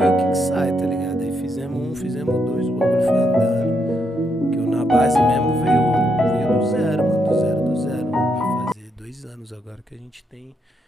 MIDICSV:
0, 0, Header, 1, 2, 480
1, 0, Start_track
1, 0, Key_signature, 5, "major"
1, 0, Tempo, 561798
1, 9, Time_signature, 3, 2, 24, 8
1, 2410, Tempo, 524476
1, 5770, Tempo, 551471
1, 7709, End_track
2, 0, Start_track
2, 0, Title_t, "Upright piano"
2, 0, Program_c, 0, 0
2, 0, Control_c, 0, 64, 127
2, 5, Note_on_c, 0, 78, 83
2, 6, Note_on_c, 0, 42, 57
2, 6, Note_on_c, 0, 70, 64
2, 10, Note_on_c, 0, 73, 62
2, 19, Control_c, 0, 64, 0
2, 183, Control_c, 0, 64, 127
2, 239, Note_on_c, 0, 49, 42
2, 479, Note_on_c, 0, 54, 45
2, 715, Note_on_c, 0, 61, 45
2, 932, Note_off_c, 0, 70, 0
2, 932, Note_off_c, 0, 78, 0
2, 934, Note_off_c, 0, 73, 0
2, 962, Note_on_c, 0, 58, 42
2, 1187, Note_off_c, 0, 49, 0
2, 1424, Note_off_c, 0, 42, 0
2, 1432, Note_off_c, 0, 54, 0
2, 1435, Note_off_c, 0, 61, 0
2, 1442, Note_off_c, 0, 58, 0
2, 1467, Note_on_c, 0, 47, 41
2, 1470, Control_c, 0, 64, 0
2, 1635, Control_c, 0, 64, 127
2, 1708, Note_on_c, 0, 54, 39
2, 1929, Note_off_c, 0, 47, 0
2, 1942, Note_on_c, 0, 47, 46
2, 1943, Note_on_c, 0, 71, 60
2, 1944, Note_on_c, 0, 66, 40
2, 1945, Note_on_c, 0, 63, 39
2, 2162, Note_off_c, 0, 54, 0
2, 2175, Note_on_c, 0, 54, 39
2, 2402, Note_on_c, 0, 73, 75
2, 2408, Note_off_c, 0, 47, 0
2, 2422, Note_on_c, 0, 47, 42
2, 2429, Note_off_c, 0, 71, 0
2, 2629, Note_off_c, 0, 63, 0
2, 2629, Note_off_c, 0, 66, 0
2, 2645, Note_on_c, 0, 75, 84
2, 2655, Note_off_c, 0, 54, 0
2, 2664, Note_off_c, 0, 73, 0
2, 2669, Note_on_c, 0, 54, 52
2, 2885, Note_on_c, 0, 76, 77
2, 2892, Note_off_c, 0, 47, 0
2, 2896, Note_on_c, 0, 73, 52
2, 2897, Note_off_c, 0, 54, 0
2, 2900, Note_off_c, 0, 75, 0
2, 2901, Note_on_c, 0, 46, 53
2, 2912, Control_c, 0, 64, 0
2, 3097, Control_c, 0, 64, 127
2, 3148, Note_on_c, 0, 52, 42
2, 3386, Note_on_c, 0, 58, 53
2, 3616, Note_off_c, 0, 52, 0
2, 3630, Note_on_c, 0, 52, 46
2, 3818, Note_off_c, 0, 76, 0
2, 3823, Note_off_c, 0, 73, 0
2, 3866, Note_on_c, 0, 61, 50
2, 4099, Note_on_c, 0, 64, 55
2, 4298, Note_off_c, 0, 46, 0
2, 4309, Note_off_c, 0, 58, 0
2, 4311, Note_on_c, 0, 78, 96
2, 4317, Note_off_c, 0, 52, 0
2, 4322, Note_off_c, 0, 61, 0
2, 4327, Note_off_c, 0, 64, 0
2, 4332, Note_on_c, 0, 70, 65
2, 4332, Note_on_c, 0, 75, 64
2, 4335, Note_on_c, 0, 39, 52
2, 4345, Control_c, 0, 64, 0
2, 4530, Control_c, 0, 64, 127
2, 4543, Note_on_c, 0, 80, 106
2, 4552, Note_off_c, 0, 75, 0
2, 4565, Note_off_c, 0, 78, 0
2, 4566, Note_on_c, 0, 75, 68
2, 4578, Note_on_c, 0, 46, 49
2, 4806, Note_on_c, 0, 51, 57
2, 5011, Note_off_c, 0, 70, 0
2, 5017, Note_on_c, 0, 78, 94
2, 5036, Note_off_c, 0, 46, 0
2, 5050, Note_off_c, 0, 80, 0
2, 5050, Note_on_c, 0, 46, 49
2, 5246, Note_off_c, 0, 78, 0
2, 5249, Note_off_c, 0, 75, 0
2, 5260, Note_on_c, 0, 78, 86
2, 5291, Note_on_c, 0, 54, 46
2, 5491, Note_on_c, 0, 76, 87
2, 5521, Note_off_c, 0, 78, 0
2, 5533, Note_on_c, 0, 58, 52
2, 5727, Note_on_c, 0, 75, 68
2, 5734, Note_off_c, 0, 39, 0
2, 5740, Note_off_c, 0, 51, 0
2, 5749, Note_off_c, 0, 46, 0
2, 5757, Note_off_c, 0, 54, 0
2, 5759, Note_off_c, 0, 76, 0
2, 5765, Note_off_c, 0, 58, 0
2, 5765, Note_on_c, 0, 71, 55
2, 5766, Note_on_c, 0, 66, 51
2, 5769, Note_on_c, 0, 44, 47
2, 5780, Control_c, 0, 64, 0
2, 5945, Control_c, 0, 64, 127
2, 5955, Note_off_c, 0, 71, 0
2, 5968, Note_on_c, 0, 71, 51
2, 5989, Note_off_c, 0, 75, 0
2, 6001, Note_on_c, 0, 51, 40
2, 6202, Note_on_c, 0, 73, 63
2, 6226, Note_off_c, 0, 71, 0
2, 6238, Note_on_c, 0, 54, 41
2, 6438, Note_off_c, 0, 66, 0
2, 6440, Note_off_c, 0, 73, 0
2, 6451, Note_on_c, 0, 75, 66
2, 6460, Note_off_c, 0, 51, 0
2, 6473, Note_on_c, 0, 51, 40
2, 6478, Note_on_c, 0, 71, 47
2, 6479, Note_on_c, 0, 66, 46
2, 6728, Note_on_c, 0, 59, 42
2, 6926, Note_off_c, 0, 75, 0
2, 6974, Note_on_c, 0, 63, 39
2, 7177, Note_off_c, 0, 44, 0
2, 7180, Note_off_c, 0, 66, 0
2, 7180, Note_off_c, 0, 71, 0
2, 7185, Note_off_c, 0, 54, 0
2, 7190, Note_off_c, 0, 51, 0
2, 7198, Note_on_c, 0, 82, 72
2, 7201, Note_off_c, 0, 59, 0
2, 7207, Note_off_c, 0, 63, 0
2, 7216, Note_on_c, 0, 78, 52
2, 7221, Note_on_c, 0, 75, 57
2, 7224, Note_on_c, 0, 47, 46
2, 7225, Control_c, 0, 64, 0
2, 7358, Control_c, 0, 64, 127
2, 7426, Note_off_c, 0, 82, 0
2, 7434, Note_on_c, 0, 83, 72
2, 7454, Note_on_c, 0, 54, 43
2, 7654, Note_off_c, 0, 83, 0
2, 7667, Note_on_c, 0, 83, 79
2, 7709, Note_off_c, 0, 47, 0
2, 7709, Note_off_c, 0, 54, 0
2, 7709, Note_off_c, 0, 75, 0
2, 7709, Note_off_c, 0, 78, 0
2, 7709, Note_off_c, 0, 83, 0
2, 7709, End_track
0, 0, End_of_file